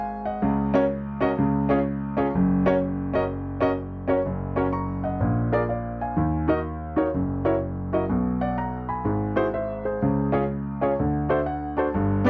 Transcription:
Already playing: G#1 G#2 F5 G#5
0.26 D#5 F#5
0.42 C#2 C#3
0.74 C#4 F#4 A#4 C#5
1.21 C#4 F#4 A#4 D#5
1.38 C#2 C#3
1.69 C#4 F4 G#4 C#5
2.17 C#4 F4 G#4 C#5
2.35 F#1 F#2
2.66 C#4 F#4 A#4 C#5
3.14 C#4 F#4 A#4 D#5
3.61 C#4 F#4 A#4 D#5
4.08 C#4 F#4 A#4 C#5
4.25 F#1 F#2
4.56 C#4 F#4 A#4 C#5
4.73 A#5 C#6
5.04 D#5 F#5
5.20 A#1 A#2
5.52 F4 G#4 A#4 D5
5.69 D5 F5
6.01 F5 G#5
6.17 D#2 D#3
6.48 D#4 F#4 A#4 D#5
6.96 D#4 F#4 A#4 C#5
7.14 F#1 F#2
7.45 E4 F#4 A#4 C#5
7.93 E4 F#4 A#4 D#5
8.10 B1 B2
8.41 D5 F#5
8.58 F#5 A#5
8.89 G#5 B5
9.05 G#1 G#2
9.36 E4 F#4 G#4 C5
9.54 C5 E5
9.85 G#4 C5
10.02 C#2 C#3
10.32 C#4 F4 G#4 C#5
10.81 C#4 F4 G#4 C#5
10.99 D2 D3
11.29 D4 F#4 A4 C5 E5
11.46 F#5
11.77 D4 F#4 A4 C5 A5
11.94 G1 G2
12.25 B3 D4 G4 B4

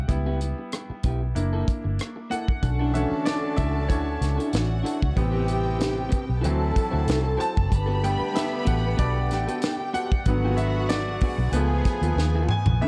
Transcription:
Already playing: F5
0.08 C#2 G3 B3 E4, muted clean electric guitar stroke, kick, closed hi-hat
0.26 B3 E4 G4
0.41 muted clean electric guitar stroke, closed hi-hat
0.58 muted clean electric guitar stroke
0.72 muted clean electric guitar stroke, cross-stick, closed hi-hat
0.90 muted fingered electric bass stroke, muted clean electric guitar stroke
1.03 B1 B3 E4 G4, kick, closed hi-hat
1.23 muted clean electric guitar stroke
1.35 F#1 A#3 D4 E4, muted clean electric guitar stroke, closed hi-hat
1.53 A#3 E4 A4
1.68 muted fingered electric bass stroke, kick, cross-stick, closed hi-hat
1.84 G1, muted clean electric guitar stroke
1.99 cross-stick, closed hi-hat
2.16 muted clean electric guitar stroke
2.30 A#3 E4 A4 F#5, closed hi-hat
2.48 muted clean electric guitar stroke, kick
2.62 B1 C#4 D4 F#4 A4 A5, muted clean electric guitar stroke, kick, closed hi-hat
2.79 D4 E4 A4
2.93 D3 E3 A3 C#4 E5, muted clean electric guitar stroke, closed hi-hat
3.11 muted clean electric guitar stroke, muted fingered electric bass stroke
3.25 D5, muted clean electric guitar stroke, snare, closed hi-hat
3.42 muted clean electric guitar stroke
3.56 C#2 D4 E4 A4 E5, kick, closed hi-hat
3.74 muted clean electric guitar stroke
3.88 D2 D4 E4 A4 C#5, kick, closed hi-hat
4.20 C#2, muted clean electric guitar stroke, snare, closed hi-hat
4.37 D4 E4 A4, closed hi-hat
4.53 A1 F#4 F#5, snare, closed hi-hat
4.69 muted clean electric guitar stroke
4.83 D4 E4 A4, closed hi-hat
5.01 C#2, muted clean electric guitar stroke, kick
5.16 A1 C3 E3 G3 B3 C4 G4 G5, muted clean electric guitar stroke, kick, closed hi-hat
5.32 C4 G4 B4
5.47 muted clean electric guitar stroke, closed hi-hat
5.64 muted clean electric guitar stroke
5.79 muted clean electric guitar stroke, snare, closed hi-hat
5.96 muted clean electric guitar stroke
6.09 C4 G4 B4, muted fingered electric bass stroke, kick, closed hi-hat
6.27 B1, muted clean electric guitar stroke
6.41 D2 E3 F#3 E4 F#4 A4 C5 A5, closed hi-hat
6.46 C4
6.74 muted clean electric guitar stroke, muted fingered electric bass stroke, kick, closed hi-hat
6.91 D2 E4 F#4 C5
7.08 C2, snare, closed hi-hat
7.23 muted clean electric guitar stroke
7.37 E4 F#4 C5 A5, closed hi-hat
7.55 F#1, muted clean electric guitar stroke, kick
7.70 G1 D3 B3 G4 B4 B5, muted clean electric guitar stroke, kick, closed hi-hat
7.86 B3 F#4 A4
8.03 G3 A3 B3 G5, muted clean electric guitar stroke, closed hi-hat
8.19 muted clean electric guitar stroke, muted fingered electric bass stroke
8.34 E5, muted clean electric guitar stroke, snare, closed hi-hat
8.51 muted clean electric guitar stroke
8.65 A1 B3 F#4 A4 F#5, kick, closed hi-hat
8.82 muted clean electric guitar stroke
8.97 B1 B3 F#4 A4 D5, kick, closed hi-hat
9.29 A1 G4 G5, muted clean electric guitar stroke, snare, closed hi-hat
9.47 B3 F#4 A4, closed hi-hat
9.62 snare, closed hi-hat
9.80 muted clean electric guitar stroke
9.94 B3 F#4 A4 F#5, closed hi-hat
10.12 muted clean electric guitar stroke, kick
10.25 G#1 D3 F#3 B3 F#4 F#5, muted clean electric guitar stroke, kick, closed hi-hat
10.45 B3 F#4 G#4
10.57 E5, muted clean electric guitar stroke, closed hi-hat
10.76 muted clean electric guitar stroke
10.89 D5, muted clean electric guitar stroke, snare, closed hi-hat
11.08 muted clean electric guitar stroke
11.21 B3 F#4 G#4, muted fingered electric bass stroke, kick, open hi-hat
11.38 B1, muted clean electric guitar stroke
11.52 C#2 F3 A3 B3 F4 G#4 A4 B4 G#5, closed hi-hat
11.85 muted clean electric guitar stroke, kick, snare, closed hi-hat
12.01 D#2 B3 F4 A4, closed hi-hat
12.16 D#2, muted clean electric guitar stroke, snare
12.35 B3 F4 A4
12.49 G#5, muted clean electric guitar stroke, mid tom
12.66 A#1, muted clean electric guitar stroke, floor tom
12.81 C#3 D3 E3 A3 E5, muted clean electric guitar stroke

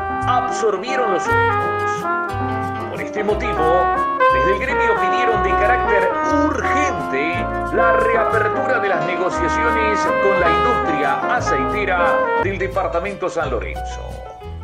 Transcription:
Already playing: G4
0.09 C2
0.48 G#3 D#4 F4 G4
0.87 G#3 D#4 F4 G4
1.25 C2 A#4
1.49 G#4
1.62 G#3 D#4 F4 G4
2.01 G#3 D#4 F4 G4
2.27 G4
2.40 C2 C3
2.79 G#3 D#4 F4 G4
3.16 G#3 D#4 F4 G4
3.43 G#4
3.56 D#2 F#4
3.93 F#3 C#4 D#4 F4 C#5
4.20 C5
4.31 F#3 C#4 D#4 F4
4.69 A#1 A#4
4.96 F#4
5.07 F#3 C#4 D#4 F4
5.45 F#3 C#4 D#4 F4 F#4
5.85 A#1 A#4
6.11 D#4
6.22 F#3 C#4 D#4 F4
6.60 F#3 C#4 D#4 F4 F#4
6.88 F4
6.98 F2
7.37 A3 C#4 D#4 F4
7.75 A3 C#4 D#4 F4 C5
8.14 A#1 G#4
8.52 G#3 A#3 C4 C#4 D#4 G4
8.91 G#3 A#3 C4 C#4 D#4 F4
9.29 F1 D#4
9.67 G#3 A#3 C4 C#4 D#4
10.06 G#3 A#3 C4 C#4 D#4 C5
10.44 F1 G#4
10.82 G#3 A#3 C4 C#4 D#4 G4
11.20 G#3 A#3 C4 C#4 D#4 F4
11.46 G#4
11.59 F1 F2
11.96 G#3 A#3 C4 C#4 D#4 C5
12.24 A#4
12.35 G#3 A#3 C4 C#4 D#4

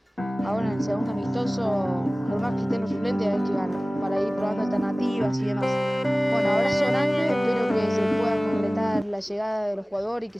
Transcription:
0.18 C2
0.39 G2
0.60 C3
0.79 D3
1.00 G2
1.23 C3
1.45 G2
1.65 G4
1.85 C3
2.06 D3
2.28 G2
2.48 C3
2.70 G2
2.90 D3
3.10 G3
3.32 B3
3.54 D3
3.75 G3
3.95 D3
4.16 D5
4.37 G3
4.58 B3
4.78 D3
4.98 G3
5.20 C3
5.62 G3 C4
6.03 C3 D4
6.45 G3
6.86 C3
7.28 G3 B3
7.70 G2 A3
8.11 D3
8.52 G2
8.95 D3

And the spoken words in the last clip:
ahora en el segundo amistoso. Por más que estén los suplentes, hay que ganar para ir probando alternativas y demás. Bueno, abrazo grande, espero que se puedan concretar la llegada de los jugadores y que